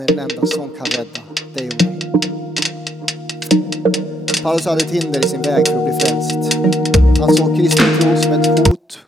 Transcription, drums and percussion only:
0.08 closed hi-hat
0.30 closed hi-hat
0.51 closed hi-hat
0.85 closed hi-hat
0.91 closed hi-hat
0.94 closed hi-hat
1.15 closed hi-hat
1.37 closed hi-hat
1.58 closed hi-hat
1.71 closed hi-hat
1.79 closed hi-hat
2.01 closed hi-hat
2.22 closed hi-hat
2.56 closed hi-hat
2.58 closed hi-hat
2.62 closed hi-hat
2.65 closed hi-hat
2.87 closed hi-hat
3.08 closed hi-hat
3.29 closed hi-hat
3.42 closed hi-hat
3.51 closed hi-hat
3.72 closed hi-hat
3.94 closed hi-hat
4.28 closed hi-hat
4.30 closed hi-hat
4.34 closed hi-hat
4.37 closed hi-hat
4.58 closed hi-hat
4.80 closed hi-hat
5.01 closed hi-hat
5.14 closed hi-hat
5.23 closed hi-hat
5.44 closed hi-hat
5.65 closed hi-hat
6.00 closed hi-hat
6.05 closed hi-hat
6.08 closed hi-hat
6.30 closed hi-hat
6.51 closed hi-hat
6.73 closed hi-hat
6.85 closed hi-hat
6.94 kick, closed hi-hat
7.16 closed hi-hat
7.37 closed hi-hat
7.71 closed hi-hat
7.77 snare, closed hi-hat
7.80 closed hi-hat
8.01 closed hi-hat
8.23 closed hi-hat
8.44 closed hi-hat
8.57 closed hi-hat
8.65 kick, closed hi-hat

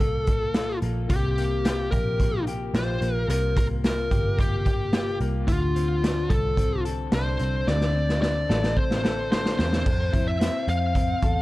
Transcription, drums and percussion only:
0.00 kick, closed hi-hat
0.27 kick, closed hi-hat
0.54 snare, closed hi-hat
0.82 closed hi-hat
1.10 kick, closed hi-hat
1.38 closed hi-hat
1.65 snare, closed hi-hat
1.92 kick, closed hi-hat
2.20 kick, closed hi-hat
2.47 closed hi-hat
2.74 snare, closed hi-hat
3.02 closed hi-hat
3.30 closed hi-hat
3.57 kick, closed hi-hat
3.84 snare, closed hi-hat
4.11 kick, closed hi-hat
4.39 kick, closed hi-hat
4.66 kick, closed hi-hat
4.93 snare, closed hi-hat
5.20 closed hi-hat
5.48 kick, closed hi-hat
5.76 closed hi-hat
6.04 snare, closed hi-hat
6.30 kick, closed hi-hat
6.57 kick, closed hi-hat
6.85 closed hi-hat
7.12 snare, closed hi-hat
7.39 closed hi-hat
7.67 snare
7.81 snare
8.09 snare
8.23 snare
8.50 snare
8.64 snare
8.77 kick
8.91 snare
9.05 snare
9.32 snare
9.46 snare
9.59 snare
9.73 snare
9.86 kick, crash
10.14 kick, closed hi-hat
10.41 snare, closed hi-hat
10.68 closed hi-hat
10.95 kick, closed hi-hat
11.22 kick, closed hi-hat

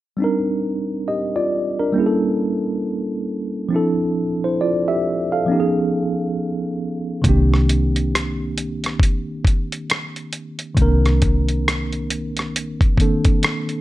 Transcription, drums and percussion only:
7.24 kick, closed hi-hat
7.54 cross-stick
7.69 closed hi-hat
7.96 closed hi-hat
8.15 cross-stick, closed hi-hat
8.58 closed hi-hat
8.84 cross-stick, closed hi-hat
9.00 kick, closed hi-hat
9.45 kick, closed hi-hat
9.72 closed hi-hat
9.90 cross-stick, closed hi-hat
10.16 closed hi-hat
10.33 closed hi-hat
10.59 closed hi-hat
10.77 kick, closed hi-hat
11.06 cross-stick, closed hi-hat
11.22 kick, closed hi-hat
11.49 closed hi-hat
11.68 cross-stick, closed hi-hat
11.93 closed hi-hat
12.10 closed hi-hat
12.37 cross-stick, closed hi-hat
12.56 closed hi-hat
12.81 kick, closed hi-hat
12.98 kick, closed hi-hat
13.25 kick, closed hi-hat
13.43 cross-stick, closed hi-hat
13.69 closed hi-hat

